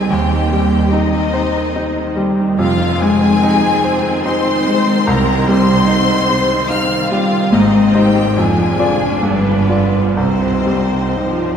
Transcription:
Already playing: grand piano G3 D#4 C5, viola section C4
0.08 double bass section D#2, cello section D#2, grand piano D#2, viola section C3, violin section G4 G5
0.30 viola section D#3
0.50 viola section C3, grand piano G3
0.70 viola section D#3
0.91 viola section C3, grand piano D#4, violin section D#4 D#5
1.12 viola section D#3
1.33 viola section C3, grand piano C5
1.55 viola section D#3
1.75 viola section C3, grand piano D#4
1.97 viola section D#3
2.16 viola section C3, grand piano G3
2.39 viola section D#3
2.59 double bass section F1, cello section F2, grand piano F2, viola section C3 C4, violin section F4 F5
2.81 viola section D#3
2.99 viola section C3, grand piano G#3, violin section G#4 G#5
3.21 viola section D#3
3.42 viola section C3, grand piano D#4
3.64 viola section D#3
3.83 viola section C3, grand piano C5
4.04 viola section D#3
4.23 viola section C3, grand piano D#4, violin section C5 C6
4.45 viola section D#3
4.67 viola section C3, grand piano G#3
4.87 viola section D#3
5.06 double bass section C2, grand piano C2, viola section C3, cello section C3, violin section A#4 A#5
5.28 viola section D#3
5.47 viola section C3, grand piano G3, violin section C5 C6
5.68 viola section D#3
5.88 viola section C3, grand piano D#4
6.10 viola section D#3
6.29 viola section C3, grand piano C5
6.50 viola section D#3
6.69 viola section C3, grand piano D#4, violin section F5 F6
6.91 viola section D#3
7.10 viola section C3, grand piano G3, violin section F4 F5
7.32 viola section D#3
7.52 double bass section G#1, cello section G#2, grand piano G#2, viola section C3 C4, violin section D#4 D#5
7.73 viola section D#3
7.94 viola section C3, grand piano D#4 C5, violin section G4 G5
8.15 viola section D#3
8.35 double bass section F1, cello section F2, grand piano F2, viola section D3 D4, violin section G#4 G#5
8.57 viola section F3
8.79 viola section D3, grand piano F4 D5
9.03 viola section F3
9.22 double bass section G1, grand piano G2, cello section G2, viola section D3, violin section B3 B4
9.47 viola section F3
9.70 viola section D3, grand piano F4 D5
9.96 viola section F3
10.16 grand piano C2, double bass section C2, cello section C3, violin section C4 C5
10.20 viola section C3 C4
10.46 viola section D#3
10.66 viola section C3, grand piano G3
10.95 viola section D#3
11.17 viola section F3, grand piano D#4

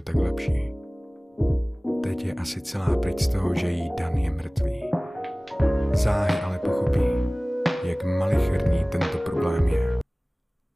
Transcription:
0.14 felt piano G#3 C#4 D#4 F4 A#4, kick, closed hi-hat
0.46 kick, closed hi-hat
0.69 closed hi-hat
0.83 closed hi-hat
1.04 closed hi-hat
1.16 closed hi-hat
1.38 felt piano G#3 C#4 D#4 F4 A#4, kick, closed hi-hat
1.50 kick, closed hi-hat
1.74 closed hi-hat
1.84 felt piano B3 C#4 D#4 F#4 A#4, closed hi-hat
2.08 closed hi-hat
2.18 closed hi-hat
2.52 closed hi-hat
2.75 closed hi-hat
2.87 felt piano G#3 C#4 F4 F#4 A#4, kick, closed hi-hat
3.19 kick, closed hi-hat
3.42 felt piano G#3 C#4 F4 F#4 G#4, closed hi-hat
3.56 felt piano F#4 D#5, snare, clap, closed hi-hat
3.77 felt piano G#4 F5, closed hi-hat
3.89 felt piano A#4 F#5, closed hi-hat
4.12 felt piano C#4 A#4, kick, closed hi-hat
4.24 closed hi-hat
4.48 closed hi-hat
4.57 felt piano F4 C#5, kick, closed hi-hat
4.81 felt piano F#4 D#5, closed hi-hat
4.91 felt piano G#4 F5, snare, clap, closed hi-hat
5.15 felt piano A#4 F#5
5.24 closed hi-hat
5.48 felt piano C#5 A#5, closed hi-hat
5.60 analog synth bass C#2, felt piano G#3 C#4 D#4 F4, soft synth lead C#5, kick
5.64 felt piano A#4
5.91 soft synth lead D5, kick
5.96 soft synth lead D#5
6.29 snare, clap
6.63 felt piano G#3 C#4 D#4 F4 C#5, soft synth lead B4
6.87 analog synth bass C#2, kick
6.95 analog synth bass B1, felt piano B3 C#4 D#4 F#4 B4, kick
7.66 snare, clap
8.01 soft synth lead C#5
8.32 analog synth bass F#1, felt piano G#3 C#4 F4 F#4 A#4, kick
8.66 kick
9.02 soft synth lead A#4, snare, clap
9.34 felt piano G#3 C#4 F4 F#4 G#4, soft synth lead G#4
9.59 analog synth bass G#1, kick
9.70 analog synth bass B1, soft synth lead A#4

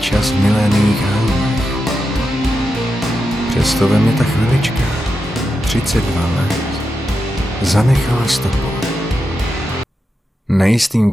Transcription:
Already playing: distorted electric guitar G2 D3 G3, lead electric guitar D4, steel pan D5
0.12 picked electric bass C2, overdriven electric guitar C3 G3 C4, distorted electric guitar C3 G3 C4, lead electric guitar C4, steel pan C5, kick, crash
0.42 picked electric bass C2, distorted electric guitar C3 G3 C4, crash
0.55 lead electric guitar A#3
0.71 picked electric bass C2, distorted electric guitar C3 G3 C4, lead electric guitar E4, steel pan E5, snare, crash
0.99 picked electric bass C2, distorted electric guitar C3 G3 C4, crash
1.27 distorted electric guitar C3 G3 C4, picked electric bass C3, lead electric guitar C4, steel pan C5, kick, crash
1.57 picked electric bass C2, distorted electric guitar C3 G3 C4, lead electric guitar E4, steel pan E5, kick, snare, crash
1.87 picked electric bass C2, distorted electric guitar C3 G3 C4, lead electric guitar D4, steel pan D5, snare, crash
2.15 distorted electric guitar C3 G3 C4, overdriven electric guitar C3 G3 C4, lead electric guitar C4, steel pan C5, kick, crash
2.44 picked electric bass A#1, overdriven electric guitar A#2 F3 A#3, distorted electric guitar A#2 F3 A#3, kick, crash
2.74 picked electric bass A#1, distorted electric guitar A#2 F3 A#3, lead electric guitar A#3, steel pan A#4, crash
3.02 picked electric bass A#1, distorted electric guitar A#2 F3 A#3, snare, crash
3.31 picked electric bass G1, distorted electric guitar A#2 F3 A#3, crash
3.59 picked electric bass A1, overdriven electric guitar A2 E3, distorted electric guitar A2 E3 A3, lead electric guitar C4, kick, snare
3.63 overdriven electric guitar A3, steel pan C5
3.76 snare
3.89 picked electric bass A1, distorted electric guitar A2 E3 A3, high tom
4.05 high tom
4.19 picked electric bass C#2, distorted electric guitar A2 E3 A3, mid tom
4.34 mid tom
4.49 distorted electric guitar A2 E3 A3, floor tom
4.63 floor tom
4.76 picked electric bass D1, overdriven electric guitar D2 A2 D3, kick, crash
4.94 snare
5.06 picked electric bass F1, overdriven electric guitar F2 C3 F3, kick, crash
5.22 snare
5.34 picked electric bass D1, overdriven electric guitar D2 A2, snare, crash
5.64 picked electric bass E1, overdriven electric guitar E2 B2 E3, kick, crash
5.93 picked electric bass F1, overdriven electric guitar F2 C3 F3, kick, crash
6.22 crash
6.50 picked electric bass D1, overdriven electric guitar D2 A2 D3, snare, crash
6.80 crash
7.07 picked electric bass G1, overdriven electric guitar G2 D3 G3, kick, crash
7.36 picked electric bass D1, overdriven electric guitar D2 A2 D3, kick, crash
7.66 picked electric bass D1, overdriven electric guitar D2 A2, snare, crash
7.94 picked electric bass C2, overdriven electric guitar C3 G3 C4, kick, crash
8.25 crash
8.53 picked electric bass C2, overdriven electric guitar C3 G3 C4, kick, crash
8.81 picked electric bass A1, overdriven electric guitar A2 E3 A3, snare, crash
9.11 picked electric bass E1, overdriven electric guitar E2 B2 E3, kick, crash
9.39 picked electric bass D1, overdriven electric guitar D2 A2 D3, distorted electric guitar D2 A2 D3, kick, crash
9.68 picked electric bass F1, overdriven electric guitar F2 C3 F3, distorted electric guitar F2 C3 F3, crash

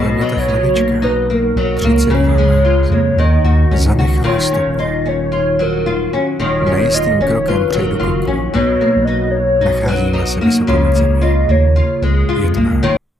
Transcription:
Already playing: sub bass B1, nylon-string guitar B2 F#3, soft synth lead D#5
0.21 nylon-string guitar F#3
0.36 sub bass B1, soft synth lead C#5
0.48 nylon-string guitar D#4
0.75 nylon-string guitar A#3
1.02 nylon-string guitar D#4, soft synth lead B4
1.30 nylon-string guitar A#3
1.34 soft synth lead A#4
1.56 sub bass B1, nylon-string guitar F#3, soft synth lead A#4
1.82 sub bass C#2, nylon-string guitar A#3
2.09 sub bass C#2, nylon-string guitar C#3
2.14 soft synth lead C#5
2.38 nylon-string guitar G#3
2.65 nylon-string guitar F4
2.90 sub bass F2, nylon-string guitar A#3
2.94 soft synth lead C#5
3.17 sub bass D#2, nylon-string guitar D#3, soft synth lead D#5
3.44 sub bass D#2, nylon-string guitar F#4
3.71 sub bass C#2, nylon-string guitar C#4
3.98 sub bass C#2, nylon-string guitar F#4
4.24 sub bass D#1, nylon-string guitar D#3 F4, soft synth lead C#5
4.52 nylon-string guitar C#4
4.66 sub bass D#1
4.79 nylon-string guitar F4, soft synth lead D#5
5.06 nylon-string guitar C#4, soft synth lead C#5
5.32 nylon-string guitar F4
5.59 nylon-string guitar F#3, soft synth lead A#4
5.86 nylon-string guitar F4
6.13 nylon-string guitar C#4
6.39 sub bass D#1, nylon-string guitar D#3 F4, soft synth lead C#5
6.66 nylon-string guitar C#4
6.94 nylon-string guitar F4, soft synth lead D#5
7.20 sub bass F1, nylon-string guitar C#4, soft synth lead C#5
7.48 nylon-string guitar F4, soft synth lead B4
7.73 sub bass D#1, nylon-string guitar F#3
7.78 soft synth lead A#4
8.00 sub bass F#1, nylon-string guitar F4
8.27 sub bass A#1, nylon-string guitar C#4
8.54 sub bass B1, nylon-string guitar B2 D#4, soft synth lead C#5
8.81 nylon-string guitar A#3
8.96 sub bass B1
9.05 nylon-string guitar D#4, soft synth lead D#5
9.31 soft synth lead C#5
9.61 nylon-string guitar D#4
9.85 nylon-string guitar F#3, soft synth lead B4
10.13 nylon-string guitar D#4
10.41 nylon-string guitar A#3
10.67 sub bass C#2, nylon-string guitar C#3 F4, soft synth lead C#5
10.95 nylon-string guitar A#3
11.21 nylon-string guitar F4, soft synth lead D#5
11.48 sub bass D#2, nylon-string guitar A#3, soft synth lead C#5
11.76 nylon-string guitar F4
12.02 sub bass C#2, nylon-string guitar G#3, soft synth lead G#4
12.29 nylon-string guitar F4
12.44 sub bass F2
12.56 sub bass B1, nylon-string guitar A#3
12.71 sub bass C#2
12.82 sub bass D#1, nylon-string guitar D#3 F4, soft synth lead C#5

